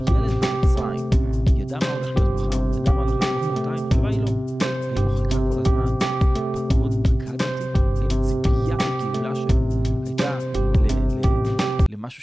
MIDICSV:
0, 0, Header, 1, 4, 480
1, 0, Start_track
1, 0, Key_signature, 0, "minor"
1, 0, Tempo, 697674
1, 771, Time_signature, 4, 2, 24, 8
1, 8162, End_track
2, 0, Start_track
2, 0, Title_t, "Tine electric piano"
2, 0, Program_c, 0, 4
2, 0, Control_c, 0, 64, 127
2, 0, Note_on_c, 0, 48, 92
2, 0, Note_on_c, 0, 67, 75
2, 0, Note_on_c, 0, 72, 96
2, 48, Note_off_c, 0, 67, 0
2, 48, Note_on_c, 0, 67, 80
2, 282, Note_off_c, 0, 67, 0
2, 290, Note_on_c, 0, 67, 86
2, 291, Note_off_c, 0, 72, 0
2, 528, Note_on_c, 0, 57, 78
2, 757, Note_off_c, 0, 48, 0
2, 766, Note_on_c, 0, 48, 91
2, 770, Note_off_c, 0, 57, 0
2, 771, Note_off_c, 0, 67, 0
2, 780, Control_c, 0, 64, 0
2, 893, Control_c, 0, 64, 127
2, 1248, Note_on_c, 0, 72, 103
2, 1487, Note_on_c, 0, 67, 82
2, 1729, Note_off_c, 0, 48, 0
2, 1741, Note_on_c, 0, 48, 89
2, 1972, Note_off_c, 0, 67, 0
2, 1980, Note_on_c, 0, 67, 84
2, 2200, Note_off_c, 0, 67, 0
2, 2208, Note_on_c, 0, 67, 88
2, 2210, Note_off_c, 0, 72, 0
2, 2451, Note_on_c, 0, 57, 75
2, 2686, Note_off_c, 0, 48, 0
2, 2690, Note_off_c, 0, 67, 0
2, 2691, Note_off_c, 0, 57, 0
2, 2694, Note_on_c, 0, 48, 100
2, 2701, Control_c, 0, 64, 0
2, 2816, Control_c, 0, 64, 127
2, 3174, Note_on_c, 0, 72, 97
2, 3417, Note_on_c, 0, 67, 74
2, 3646, Note_off_c, 0, 48, 0
2, 3655, Note_on_c, 0, 48, 88
2, 3882, Note_off_c, 0, 67, 0
2, 3890, Note_on_c, 0, 67, 83
2, 4125, Note_off_c, 0, 67, 0
2, 4133, Note_off_c, 0, 72, 0
2, 4133, Note_on_c, 0, 67, 88
2, 4372, Note_on_c, 0, 57, 82
2, 4602, Note_off_c, 0, 48, 0
2, 4610, Note_on_c, 0, 48, 90
2, 4612, Note_off_c, 0, 57, 0
2, 4612, Note_off_c, 0, 67, 0
2, 4620, Control_c, 0, 64, 0
2, 4752, Control_c, 0, 64, 127
2, 5090, Note_on_c, 0, 72, 102
2, 5328, Note_on_c, 0, 67, 81
2, 5569, Note_off_c, 0, 48, 0
2, 5577, Note_on_c, 0, 48, 91
2, 5807, Note_off_c, 0, 67, 0
2, 5815, Note_on_c, 0, 67, 81
2, 6037, Note_off_c, 0, 67, 0
2, 6045, Note_on_c, 0, 67, 85
2, 6051, Note_off_c, 0, 72, 0
2, 6288, Note_on_c, 0, 57, 76
2, 6524, Note_off_c, 0, 48, 0
2, 6528, Note_off_c, 0, 67, 0
2, 6530, Note_off_c, 0, 57, 0
2, 6532, Note_on_c, 0, 48, 102
2, 6540, Control_c, 0, 64, 0
2, 6675, Control_c, 0, 64, 127
2, 7011, Note_on_c, 0, 72, 93
2, 7258, Note_on_c, 0, 67, 75
2, 7487, Note_off_c, 0, 48, 0
2, 7495, Note_on_c, 0, 48, 87
2, 7724, Note_off_c, 0, 67, 0
2, 7732, Note_on_c, 0, 67, 85
2, 7965, Note_off_c, 0, 67, 0
2, 7971, Note_off_c, 0, 72, 0
2, 7973, Note_on_c, 0, 67, 86
2, 8162, Note_off_c, 0, 48, 0
2, 8162, Note_off_c, 0, 67, 0
2, 8162, End_track
3, 0, Start_track
3, 0, Title_t, "Upright bass"
3, 0, Program_c, 1, 32
3, 54, Note_on_c, 1, 33, 94
3, 237, Note_off_c, 1, 33, 0
3, 771, Note_on_c, 1, 33, 108
3, 1064, Note_off_c, 1, 33, 0
3, 1495, Note_on_c, 1, 31, 89
3, 1862, Note_off_c, 1, 31, 0
3, 1975, Note_on_c, 1, 33, 95
3, 2158, Note_off_c, 1, 33, 0
3, 2692, Note_on_c, 1, 33, 108
3, 2984, Note_off_c, 1, 33, 0
3, 3412, Note_on_c, 1, 31, 90
3, 3780, Note_off_c, 1, 31, 0
3, 3895, Note_on_c, 1, 33, 92
3, 4078, Note_off_c, 1, 33, 0
3, 4612, Note_on_c, 1, 33, 107
3, 4904, Note_off_c, 1, 33, 0
3, 5334, Note_on_c, 1, 31, 90
3, 5701, Note_off_c, 1, 31, 0
3, 5815, Note_on_c, 1, 33, 96
3, 5998, Note_off_c, 1, 33, 0
3, 6531, Note_on_c, 1, 33, 104
3, 6824, Note_off_c, 1, 33, 0
3, 7251, Note_on_c, 1, 31, 88
3, 7620, Note_off_c, 1, 31, 0
3, 7735, Note_on_c, 1, 33, 91
3, 7918, Note_off_c, 1, 33, 0
3, 8162, End_track
4, 0, Start_track
4, 0, Title_t, "Drums"
4, 48, Note_on_c, 9, 42, 71
4, 48, Note_on_c, 9, 82, 47
4, 55, Note_on_c, 9, 36, 95
4, 116, Note_off_c, 9, 42, 0
4, 116, Note_off_c, 9, 82, 0
4, 124, Note_off_c, 9, 36, 0
4, 192, Note_on_c, 9, 82, 51
4, 197, Note_on_c, 9, 38, 36
4, 261, Note_off_c, 9, 82, 0
4, 266, Note_off_c, 9, 38, 0
4, 289, Note_on_c, 9, 82, 65
4, 294, Note_on_c, 9, 42, 98
4, 295, Note_on_c, 9, 38, 120
4, 301, Note_on_c, 9, 37, 100
4, 357, Note_off_c, 9, 82, 0
4, 363, Note_off_c, 9, 42, 0
4, 364, Note_off_c, 9, 38, 0
4, 370, Note_off_c, 9, 37, 0
4, 432, Note_on_c, 9, 82, 52
4, 434, Note_on_c, 9, 36, 103
4, 501, Note_off_c, 9, 82, 0
4, 503, Note_off_c, 9, 36, 0
4, 532, Note_on_c, 9, 42, 67
4, 601, Note_off_c, 9, 42, 0
4, 670, Note_on_c, 9, 82, 57
4, 739, Note_off_c, 9, 82, 0
4, 771, Note_on_c, 9, 36, 121
4, 772, Note_on_c, 9, 42, 108
4, 773, Note_on_c, 9, 82, 61
4, 840, Note_off_c, 9, 36, 0
4, 841, Note_off_c, 9, 42, 0
4, 841, Note_off_c, 9, 82, 0
4, 914, Note_on_c, 9, 82, 53
4, 983, Note_off_c, 9, 82, 0
4, 1009, Note_on_c, 9, 36, 97
4, 1015, Note_on_c, 9, 42, 72
4, 1018, Note_on_c, 9, 82, 48
4, 1078, Note_off_c, 9, 36, 0
4, 1084, Note_off_c, 9, 42, 0
4, 1086, Note_off_c, 9, 82, 0
4, 1158, Note_on_c, 9, 82, 52
4, 1227, Note_off_c, 9, 82, 0
4, 1245, Note_on_c, 9, 42, 90
4, 1252, Note_on_c, 9, 38, 107
4, 1253, Note_on_c, 9, 82, 80
4, 1257, Note_on_c, 9, 37, 83
4, 1314, Note_off_c, 9, 42, 0
4, 1320, Note_off_c, 9, 38, 0
4, 1322, Note_off_c, 9, 82, 0
4, 1326, Note_off_c, 9, 37, 0
4, 1395, Note_on_c, 9, 82, 51
4, 1464, Note_off_c, 9, 82, 0
4, 1494, Note_on_c, 9, 36, 91
4, 1496, Note_on_c, 9, 42, 63
4, 1563, Note_off_c, 9, 36, 0
4, 1564, Note_off_c, 9, 42, 0
4, 1633, Note_on_c, 9, 82, 46
4, 1702, Note_off_c, 9, 82, 0
4, 1733, Note_on_c, 9, 42, 108
4, 1740, Note_on_c, 9, 82, 76
4, 1801, Note_off_c, 9, 42, 0
4, 1808, Note_off_c, 9, 82, 0
4, 1876, Note_on_c, 9, 82, 48
4, 1944, Note_off_c, 9, 82, 0
4, 1967, Note_on_c, 9, 42, 74
4, 1972, Note_on_c, 9, 82, 47
4, 1975, Note_on_c, 9, 36, 94
4, 2036, Note_off_c, 9, 42, 0
4, 2041, Note_off_c, 9, 82, 0
4, 2044, Note_off_c, 9, 36, 0
4, 2117, Note_on_c, 9, 82, 52
4, 2186, Note_off_c, 9, 82, 0
4, 2210, Note_on_c, 9, 82, 68
4, 2213, Note_on_c, 9, 42, 96
4, 2215, Note_on_c, 9, 38, 124
4, 2220, Note_on_c, 9, 37, 101
4, 2278, Note_off_c, 9, 82, 0
4, 2282, Note_off_c, 9, 42, 0
4, 2284, Note_off_c, 9, 38, 0
4, 2289, Note_off_c, 9, 37, 0
4, 2354, Note_on_c, 9, 82, 54
4, 2423, Note_off_c, 9, 82, 0
4, 2451, Note_on_c, 9, 42, 68
4, 2520, Note_off_c, 9, 42, 0
4, 2594, Note_on_c, 9, 82, 58
4, 2663, Note_off_c, 9, 82, 0
4, 2692, Note_on_c, 9, 36, 120
4, 2693, Note_on_c, 9, 42, 109
4, 2695, Note_on_c, 9, 82, 61
4, 2760, Note_off_c, 9, 36, 0
4, 2761, Note_off_c, 9, 42, 0
4, 2764, Note_off_c, 9, 82, 0
4, 2836, Note_on_c, 9, 82, 55
4, 2905, Note_off_c, 9, 82, 0
4, 2936, Note_on_c, 9, 42, 68
4, 2939, Note_on_c, 9, 82, 48
4, 3005, Note_off_c, 9, 42, 0
4, 3008, Note_off_c, 9, 82, 0
4, 3080, Note_on_c, 9, 82, 54
4, 3149, Note_off_c, 9, 82, 0
4, 3166, Note_on_c, 9, 42, 91
4, 3172, Note_on_c, 9, 38, 106
4, 3173, Note_on_c, 9, 82, 78
4, 3178, Note_on_c, 9, 37, 84
4, 3234, Note_off_c, 9, 42, 0
4, 3241, Note_off_c, 9, 38, 0
4, 3242, Note_off_c, 9, 82, 0
4, 3246, Note_off_c, 9, 37, 0
4, 3316, Note_on_c, 9, 82, 53
4, 3385, Note_off_c, 9, 82, 0
4, 3417, Note_on_c, 9, 42, 64
4, 3485, Note_off_c, 9, 42, 0
4, 3554, Note_on_c, 9, 82, 44
4, 3623, Note_off_c, 9, 82, 0
4, 3654, Note_on_c, 9, 42, 108
4, 3657, Note_on_c, 9, 82, 75
4, 3723, Note_off_c, 9, 42, 0
4, 3726, Note_off_c, 9, 82, 0
4, 3794, Note_on_c, 9, 82, 48
4, 3863, Note_off_c, 9, 82, 0
4, 3888, Note_on_c, 9, 42, 76
4, 3890, Note_on_c, 9, 82, 49
4, 3895, Note_on_c, 9, 36, 95
4, 3957, Note_off_c, 9, 42, 0
4, 3959, Note_off_c, 9, 82, 0
4, 3964, Note_off_c, 9, 36, 0
4, 4034, Note_on_c, 9, 82, 50
4, 4102, Note_off_c, 9, 82, 0
4, 4130, Note_on_c, 9, 82, 65
4, 4134, Note_on_c, 9, 42, 93
4, 4135, Note_on_c, 9, 38, 124
4, 4141, Note_on_c, 9, 37, 104
4, 4198, Note_off_c, 9, 82, 0
4, 4203, Note_off_c, 9, 42, 0
4, 4204, Note_off_c, 9, 38, 0
4, 4210, Note_off_c, 9, 37, 0
4, 4273, Note_on_c, 9, 82, 53
4, 4274, Note_on_c, 9, 36, 105
4, 4342, Note_off_c, 9, 82, 0
4, 4343, Note_off_c, 9, 36, 0
4, 4372, Note_on_c, 9, 42, 71
4, 4440, Note_off_c, 9, 42, 0
4, 4512, Note_on_c, 9, 82, 58
4, 4581, Note_off_c, 9, 82, 0
4, 4611, Note_on_c, 9, 36, 119
4, 4613, Note_on_c, 9, 42, 109
4, 4614, Note_on_c, 9, 82, 62
4, 4680, Note_off_c, 9, 36, 0
4, 4681, Note_off_c, 9, 42, 0
4, 4683, Note_off_c, 9, 82, 0
4, 4755, Note_on_c, 9, 82, 52
4, 4824, Note_off_c, 9, 82, 0
4, 4849, Note_on_c, 9, 36, 100
4, 4856, Note_on_c, 9, 42, 69
4, 4859, Note_on_c, 9, 82, 46
4, 4918, Note_off_c, 9, 36, 0
4, 4925, Note_off_c, 9, 42, 0
4, 4927, Note_off_c, 9, 82, 0
4, 4997, Note_on_c, 9, 82, 55
4, 5066, Note_off_c, 9, 82, 0
4, 5086, Note_on_c, 9, 42, 89
4, 5093, Note_on_c, 9, 38, 106
4, 5094, Note_on_c, 9, 82, 81
4, 5098, Note_on_c, 9, 37, 88
4, 5155, Note_off_c, 9, 42, 0
4, 5162, Note_off_c, 9, 38, 0
4, 5163, Note_off_c, 9, 82, 0
4, 5167, Note_off_c, 9, 37, 0
4, 5234, Note_on_c, 9, 82, 52
4, 5302, Note_off_c, 9, 82, 0
4, 5334, Note_on_c, 9, 36, 95
4, 5336, Note_on_c, 9, 42, 62
4, 5403, Note_off_c, 9, 36, 0
4, 5405, Note_off_c, 9, 42, 0
4, 5475, Note_on_c, 9, 82, 45
4, 5544, Note_off_c, 9, 82, 0
4, 5573, Note_on_c, 9, 42, 107
4, 5578, Note_on_c, 9, 82, 76
4, 5642, Note_off_c, 9, 42, 0
4, 5647, Note_off_c, 9, 82, 0
4, 5713, Note_on_c, 9, 82, 49
4, 5781, Note_off_c, 9, 82, 0
4, 5807, Note_on_c, 9, 42, 77
4, 5811, Note_on_c, 9, 82, 49
4, 5815, Note_on_c, 9, 36, 94
4, 5875, Note_off_c, 9, 42, 0
4, 5880, Note_off_c, 9, 82, 0
4, 5884, Note_off_c, 9, 36, 0
4, 5955, Note_on_c, 9, 82, 53
4, 6024, Note_off_c, 9, 82, 0
4, 6050, Note_on_c, 9, 82, 67
4, 6054, Note_on_c, 9, 42, 98
4, 6055, Note_on_c, 9, 38, 126
4, 6060, Note_on_c, 9, 37, 101
4, 6119, Note_off_c, 9, 82, 0
4, 6122, Note_off_c, 9, 42, 0
4, 6124, Note_off_c, 9, 38, 0
4, 6129, Note_off_c, 9, 37, 0
4, 6193, Note_on_c, 9, 82, 56
4, 6262, Note_off_c, 9, 82, 0
4, 6291, Note_on_c, 9, 42, 69
4, 6360, Note_off_c, 9, 42, 0
4, 6432, Note_on_c, 9, 82, 58
4, 6501, Note_off_c, 9, 82, 0
4, 6531, Note_on_c, 9, 36, 121
4, 6533, Note_on_c, 9, 42, 111
4, 6534, Note_on_c, 9, 82, 62
4, 6600, Note_off_c, 9, 36, 0
4, 6602, Note_off_c, 9, 42, 0
4, 6603, Note_off_c, 9, 82, 0
4, 6676, Note_on_c, 9, 82, 55
4, 6745, Note_off_c, 9, 82, 0
4, 6776, Note_on_c, 9, 42, 71
4, 6780, Note_on_c, 9, 82, 49
4, 6845, Note_off_c, 9, 42, 0
4, 6849, Note_off_c, 9, 82, 0
4, 6919, Note_on_c, 9, 82, 55
4, 6988, Note_off_c, 9, 82, 0
4, 7006, Note_on_c, 9, 42, 90
4, 7013, Note_on_c, 9, 38, 112
4, 7014, Note_on_c, 9, 82, 80
4, 7018, Note_on_c, 9, 37, 86
4, 7075, Note_off_c, 9, 42, 0
4, 7082, Note_off_c, 9, 38, 0
4, 7083, Note_off_c, 9, 82, 0
4, 7087, Note_off_c, 9, 37, 0
4, 7156, Note_on_c, 9, 82, 53
4, 7225, Note_off_c, 9, 82, 0
4, 7255, Note_on_c, 9, 42, 64
4, 7324, Note_off_c, 9, 42, 0
4, 7393, Note_on_c, 9, 36, 93
4, 7393, Note_on_c, 9, 82, 45
4, 7462, Note_off_c, 9, 36, 0
4, 7462, Note_off_c, 9, 82, 0
4, 7494, Note_on_c, 9, 42, 106
4, 7497, Note_on_c, 9, 82, 75
4, 7563, Note_off_c, 9, 42, 0
4, 7566, Note_off_c, 9, 82, 0
4, 7634, Note_on_c, 9, 82, 50
4, 7702, Note_off_c, 9, 82, 0
4, 7727, Note_on_c, 9, 42, 76
4, 7733, Note_on_c, 9, 82, 48
4, 7735, Note_on_c, 9, 36, 93
4, 7796, Note_off_c, 9, 42, 0
4, 7802, Note_off_c, 9, 82, 0
4, 7804, Note_off_c, 9, 36, 0
4, 7875, Note_on_c, 9, 82, 49
4, 7877, Note_on_c, 9, 38, 36
4, 7944, Note_off_c, 9, 82, 0
4, 7945, Note_off_c, 9, 38, 0
4, 7972, Note_on_c, 9, 82, 65
4, 7973, Note_on_c, 9, 42, 92
4, 7975, Note_on_c, 9, 38, 122
4, 7980, Note_on_c, 9, 37, 99
4, 8040, Note_off_c, 9, 82, 0
4, 8042, Note_off_c, 9, 42, 0
4, 8043, Note_off_c, 9, 38, 0
4, 8049, Note_off_c, 9, 37, 0
4, 8114, Note_on_c, 9, 36, 102
4, 8117, Note_on_c, 9, 82, 55
4, 8162, Note_off_c, 9, 36, 0
4, 8162, Note_off_c, 9, 82, 0
4, 8162, End_track
0, 0, End_of_file